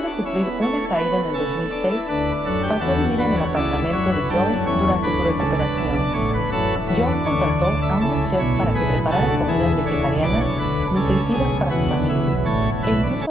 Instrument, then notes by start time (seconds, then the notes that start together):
pipe organ
Already playing: F#4
0.07 D4
0.26 C#4 E4
0.43 B3
0.62 A3 C#5
0.97 B3 B4
1.34 C#4 A4
1.72 D4
1.90 E4
2.08 D2 D3 D4 B4
2.45 F#2 F#3 A4
2.63 G4
2.81 E2 E3 F#4 A4
3.18 D2 D3 B4
3.37 C#5
3.55 C#2 C#3 E4 D5
3.93 F#2 F#3 C#5
4.12 B4
4.30 G2 G3 D4 A4
4.48 F#2 F#3
4.66 E2 E3 C#4 C#5
5.03 D2 D3 D4 B4
5.39 C#2 C#3 A4
5.59 B4
5.77 B1 B2 E5
5.96 D5
6.13 A1 A2 C#5
6.34 B4
6.52 F#2 F#3 E4 A4
6.88 E2 E3 F#4 B4
7.07 D4
7.26 D2 D3 C#5
7.64 D5
7.82 E5
8.01 C#2 C#3 E4 A4
8.39 B1 B2 C#5
8.58 A1 A2
8.75 B1 B2 G#4 B4
9.11 C#2 C#3 F#4 A4
9.30 D2 D3
9.48 E2 E3 E4 G#4
9.86 D2 D3 C#5
10.05 C#2 C#3
10.23 B1 B2 D4 D5
10.41 C#5
10.59 D2 D3 B4
10.96 C#2 C#3 C#4 A4
11.33 B1 B2 G#4
11.51 C#2 C#3
11.70 E2 E3 B3 F#4
11.90 D2 D3
12.09 C#2 C#3 E4
12.28 B1 B2
12.45 A1 A2 A3 C#5
12.83 B1 B2 E4 B4
13.03 D4
13.21 C#2 C#3 C#4 A4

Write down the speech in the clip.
de sufrir una caída en el 2006, pasó a vivir en el apartamento de John durante su recuperación. John contrató a una chef para que preparara comidas vegetarianas nutritivas para su familia e incluso